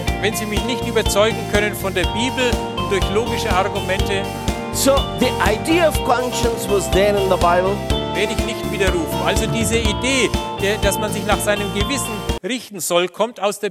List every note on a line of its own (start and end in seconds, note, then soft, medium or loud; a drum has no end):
0.00 1.99 D3 medium
0.00 2.00 F3 medium
0.00 2.00 A#3 medium
0.00 0.08 F4 medium
0.00 3.96 F4 medium
0.00 0.09 A#4 medium
0.00 0.09 D5 medium
0.00 0.09 F5 loud
0.07 0.66 A#1 loud
0.07 0.50 F4 medium
0.07 0.32 G4 loud
0.07 0.51 A#4 medium
0.07 0.51 D5 medium
0.07 0.51 F5 medium
0.07 kick loud
0.07 hi-hat pedal medium
0.07 ride medium
0.32 0.57 F4 medium
0.32 open hi-hat medium
0.57 0.99 F4 medium
0.57 1.03 A#4 medium
0.57 1.00 A#4 medium
0.57 1.00 D5 medium
0.57 1.00 F5 medium
0.57 kick loud
0.57 snare loud
0.57 hi-hat pedal medium
0.57 ride medium
0.82 1.02 A#1 loud
0.82 open hi-hat medium
1.06 1.26 A#1 loud
1.06 1.48 F4 medium
1.06 1.30 A4 medium
1.06 1.48 A#4 medium
1.06 1.48 D5 medium
1.06 1.49 F5 medium
1.06 kick loud
1.06 hi-hat pedal medium
1.06 ride medium
1.30 1.50 A1 loud
1.30 1.54 G4 medium
1.30 1.53 G5 medium
1.30 open hi-hat medium
1.54 1.75 A#1 loud
1.54 1.97 F4 medium
1.54 2.01 F4 medium
1.54 1.97 A#4 medium
1.54 1.97 D5 medium
1.54 1.97 F5 loud
1.54 kick loud
1.54 snare loud
1.54 hi-hat pedal medium
1.54 ride medium
1.78 2.00 F1 medium
1.78 open hi-hat medium
2.03 2.62 G1 loud
2.03 5.66 D3 medium
2.03 2.40 F3 medium
2.03 5.66 G3 medium
2.03 7.86 A#3 medium
2.03 2.40 A#3 medium
2.03 2.39 D4 medium
2.03 2.46 G4 medium
2.03 2.39 G4 medium
2.03 2.38 A#4 loud
2.03 2.46 A#4 medium
2.03 2.46 D5 medium
2.03 2.46 F5 medium
2.03 kick loud
2.03 hi-hat pedal medium
2.03 ride medium
2.28 open hi-hat medium
2.40 2.90 G2 medium
2.40 2.90 D3 medium
2.40 2.90 F3 medium
2.40 2.90 A#3 medium
2.40 2.88 D4 medium
2.40 2.88 G4 medium
2.40 2.75 A#4 medium
2.52 2.95 G4 medium
2.52 2.95 A#4 medium
2.52 2.95 D5 medium
2.52 2.95 F5 loud
2.52 kick loud
2.52 snare loud
2.52 hi-hat pedal medium
2.52 ride medium
2.78 2.98 G1 loud
2.78 3.02 C5 medium
2.78 open hi-hat medium
2.88 3.24 F3 medium
2.88 3.25 A#3 soft
2.88 3.25 D4 soft
2.88 3.25 G4 medium
3.00 3.22 G1 loud
3.00 3.43 G4 medium
3.00 3.44 A#4 medium
3.00 3.44 D5 medium
3.00 3.26 D5 medium
3.00 3.44 F5 medium
3.00 kick loud
3.00 hi-hat pedal medium
3.00 ride medium
3.25 3.47 F1 loud
3.25 3.62 G2 medium
3.25 3.62 D3 medium
3.25 3.62 F3 medium
3.25 3.63 A#3 medium
3.25 3.62 D4 medium
3.25 3.60 G4 medium
3.25 3.50 A#4 medium
3.25 open hi-hat medium
3.50 3.71 G1 loud
3.50 3.93 G4 medium
3.50 3.93 A#4 medium
3.50 3.75 A#4 medium
3.50 3.93 D5 medium
3.50 3.93 F5 medium
3.50 kick loud
3.50 snare loud
3.50 ride medium
3.61 3.97 F3 medium
3.61 3.98 A#3 medium
3.61 3.99 D4 medium
3.61 3.99 G4 medium
3.75 3.95 F1 medium
3.75 3.99 A4 medium
3.75 open hi-hat medium
3.98 4.58 G1 loud
3.98 4.35 F3 medium
3.98 4.35 A#3 medium
3.98 4.34 D4 medium
3.98 4.41 G4 medium
3.98 5.68 G4 medium
3.98 4.33 G4 medium
3.98 4.41 A#4 medium
3.98 4.24 A#4 loud
3.98 4.42 D5 medium
3.98 4.42 F5 medium
3.98 kick loud
3.98 hi-hat pedal medium
3.98 ride medium
4.24 4.48 G4 medium
4.24 open hi-hat medium
4.34 4.85 G2 medium
4.34 4.85 D3 medium
4.34 4.85 F3 medium
4.34 4.86 A#3 medium
4.34 4.84 D4 medium
4.34 4.83 G4 medium
4.47 4.95 F4 medium
4.47 4.90 G4 medium
4.47 4.90 A#4 medium
4.47 4.90 D5 medium
4.47 4.90 F5 medium
4.47 kick loud
4.47 snare loud
4.47 ride medium
4.73 4.93 G1 loud
4.73 open hi-hat medium
4.84 5.20 F3 soft
4.84 5.21 A#3 soft
4.84 5.21 D4 medium
4.84 5.21 G4 medium
4.96 5.17 G1 loud
4.96 5.39 G4 medium
4.96 5.39 A#4 medium
4.96 5.39 D5 medium
4.96 5.22 D5 medium
4.96 5.39 F5 medium
4.96 kick medium
4.96 hi-hat pedal medium
4.96 ride medium
5.21 5.47 F1 loud
5.21 5.58 G2 medium
5.21 5.58 D3 medium
5.21 5.58 F3 medium
5.21 5.59 A#3 medium
5.21 5.58 D4 medium
5.21 5.57 G4 medium
5.21 5.46 A#4 medium
5.21 open hi-hat medium
5.45 5.66 G1 loud
5.45 5.69 G4 medium
5.45 5.92 G4 medium
5.45 5.70 A#4 medium
5.45 5.70 D5 medium
5.45 5.71 F5 medium
5.45 kick loud
5.45 snare loud
5.45 hi-hat pedal medium
5.45 ride medium
5.58 5.70 F3 medium
5.58 5.70 A#3 medium
5.58 5.71 D4 medium
5.58 5.70 G4 medium
5.69 6.41 C2 medium
5.69 6.31 C3 medium
5.69 7.88 C3 medium
5.69 6.31 G3 medium
5.69 7.88 G3 medium
5.69 6.32 A#3 medium
5.69 6.32 E4 medium
5.69 6.33 G4 medium
5.69 6.30 G4 medium
5.69 6.34 A#4 medium
5.69 6.34 C5 medium
5.69 6.34 E5 loud
5.69 9.82 E5 medium
5.69 open hi-hat medium
5.95 6.29 A#4 loud
5.95 kick loud
5.95 hi-hat pedal medium
5.95 ride medium
6.19 open hi-hat medium
6.32 6.82 C3 medium
6.32 6.81 G3 medium
6.32 6.81 A#3 medium
6.32 6.81 E4 medium
6.32 6.79 G4 medium
6.32 6.66 A#4 medium
6.43 6.85 G4 medium
6.43 6.86 A#4 medium
6.43 6.86 C5 medium
6.43 6.86 E5 medium
6.43 kick loud
6.43 snare loud
6.43 hi-hat pedal medium
6.43 ride medium
6.69 6.89 C2 loud
6.69 6.93 C5 medium
6.69 open hi-hat medium
6.80 7.17 A#3 soft
6.80 7.17 E4 medium
6.80 7.17 G4 medium
6.92 7.13 C2 loud
6.92 7.34 G4 medium
6.92 7.34 A#4 medium
6.92 7.35 C5 medium
6.92 7.17 D5 medium
6.92 7.35 E5 medium
6.92 kick medium
6.92 hi-hat pedal medium
6.92 ride medium
7.17 7.37 C2 loud
7.17 7.54 C3 medium
7.17 7.54 G3 medium
7.17 7.54 A#3 medium
7.17 7.53 E4 medium
7.17 7.51 G4 medium
7.17 7.41 A#4 medium
7.17 open hi-hat medium
7.41 7.61 C2 loud
7.41 7.84 G4 medium
7.41 7.83 A#4 medium
7.41 7.66 A#4 medium
7.41 7.84 C5 medium
7.41 7.84 E5 medium
7.41 kick loud
7.41 snare loud
7.41 hi-hat pedal medium
7.41 ride medium
7.53 7.90 A#3 soft
7.53 7.91 E4 medium
7.53 7.90 G4 medium
7.66 7.86 C2 medium
7.66 7.91 G4 medium
7.66 open hi-hat medium
7.89 8.48 D2 loud
7.89 9.83 D3 medium
7.89 9.83 F3 medium
7.89 8.26 F3 medium
7.89 9.83 A3 medium
7.89 8.27 D4 medium
7.89 8.26 E4 medium
7.89 8.32 F4 medium
7.89 8.32 A4 medium
7.89 8.15 A4 loud
7.89 8.32 D5 medium
7.89 8.33 E5 medium
7.89 kick loud
7.89 hi-hat pedal medium
7.89 ride medium
7.93 8.25 A4 medium
8.15 8.39 G4 medium
8.15 open hi-hat medium
8.26 8.79 D3 medium
8.26 8.79 F3 medium
8.26 8.77 D4 medium
8.26 8.75 E4 medium
8.26 8.73 A4 medium
8.39 8.81 F4 medium
8.39 8.85 F4 medium
8.39 8.81 A4 medium
8.39 8.81 D5 medium
8.39 8.81 E5 medium
8.39 kick loud
8.39 snare loud
8.39 hi-hat pedal medium
8.39 ride medium
8.63 8.83 D2 loud
8.63 open hi-hat medium
8.74 9.11 D4 soft
8.74 9.12 E4 medium
8.74 9.11 A4 medium
8.87 9.08 D2 loud
8.87 9.30 F4 medium
8.87 9.30 A4 medium
8.87 9.12 D5 medium
8.87 9.30 D5 medium
8.87 9.30 E5 medium
8.87 kick loud
8.87 hi-hat pedal medium
8.87 ride medium
9.11 9.32 C2 medium
9.11 9.48 D3 medium
9.11 9.49 F3 medium
9.11 9.49 D4 medium
9.11 9.49 E4 medium
9.11 9.47 A4 medium
9.11 9.36 A#4 medium
9.11 open hi-hat medium
9.36 9.56 D2 loud
9.36 9.79 F4 medium
9.36 9.82 A4 medium
9.36 9.79 A4 medium
9.36 9.79 D5 medium
9.36 9.79 E5 loud
9.36 kick loud
9.36 snare medium
9.48 9.85 D4 medium
9.48 9.86 E4 medium
9.48 9.85 A4 medium
9.48 high tom medium
9.61 9.81 A1 medium
9.61 mid tom medium
9.73 floor tom loud
9.84 10.43 A#1 loud
9.84 10.09 A#2 medium
9.84 12.38 D3 medium
9.84 10.10 D3 medium
9.84 12.38 F3 medium
9.84 10.07 F3 medium
9.84 12.38 A#3 medium
9.84 10.08 A#3 medium
9.84 10.09 D4 medium
9.84 10.10 E4 medium
9.84 12.38 F4 medium
9.84 10.27 F4 medium
9.84 10.27 A#4 medium
9.84 10.10 A#4 medium
9.84 10.28 D5 medium
9.84 kick loud
9.84 closed hi-hat medium
10.08 10.57 F3 medium
10.08 10.58 A#3 medium
10.08 10.59 D4 medium
10.08 10.34 F4 medium
10.08 10.60 A#4 medium
10.08 open hi-hat medium
10.33 10.76 F4 medium
10.33 10.58 A4 medium
10.33 10.76 A#4 medium
10.33 10.76 D5 medium
10.33 kick loud
10.33 snare loud
10.33 closed hi-hat medium
10.57 10.79 A#1 loud
10.57 11.05 F3 medium
10.57 11.07 A#3 medium
10.57 11.08 D4 medium
10.57 10.82 G4 medium
10.57 11.09 A#4 medium
10.57 open hi-hat medium
10.82 11.03 A#1 loud
10.82 11.25 F4 medium
10.82 11.29 A4 medium
10.82 11.25 A#4 medium
10.82 11.25 D5 medium
10.82 kick medium
10.82 closed hi-hat medium
11.06 11.28 A1 medium
11.06 11.29 F3 medium
11.06 11.30 A#3 medium
11.06 11.32 D4 medium
11.06 11.32 A#4 medium
11.06 open hi-hat medium
11.30 11.52 A#1 medium
11.30 11.54 F3 medium
11.30 11.55 A#3 medium
11.30 11.56 D4 medium
11.30 11.73 F4 medium
11.30 11.56 A4 medium
11.30 11.73 A#4 medium
11.30 11.57 A#4 medium
11.30 11.74 D5 medium
11.30 kick loud
11.30 snare loud
11.30 closed hi-hat medium
11.55 11.77 A1 medium
11.55 11.79 F3 medium
11.55 11.79 A#3 medium
11.55 11.80 D4 medium
11.55 11.80 G4 medium
11.55 11.80 A#4 medium
11.55 open hi-hat medium
11.79 12.38 A#1 loud
11.79 12.04 A#2 medium
11.79 12.04 D3 medium
11.79 12.02 F3 medium
11.79 12.03 A#3 medium
11.79 12.04 D4 medium
11.79 12.22 F4 medium
11.79 12.05 F4 loud
11.79 12.22 A#4 medium
11.79 12.05 A#4 medium
11.79 12.22 D5 medium
11.79 kick loud
11.79 closed hi-hat medium
12.03 12.38 F3 medium
12.03 12.38 A#3 medium
12.03 12.38 D4 medium
12.03 12.29 G4 medium
12.03 12.38 A#4 medium
12.03 open hi-hat medium
12.27 12.38 F4 medium
12.27 12.38 A#4 medium
12.27 12.38 D5 medium
12.27 kick loud
12.27 snare loud
12.27 closed hi-hat medium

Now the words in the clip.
wenn Sie mich nicht überzeugen können von der Bibel und durch logische Argumente, So the idea of conscience was there in the Bible. Werde ich nicht widerrufen. Also diese Idee, der, dass man sich nach seinem Gewissen richten soll, kommt aus der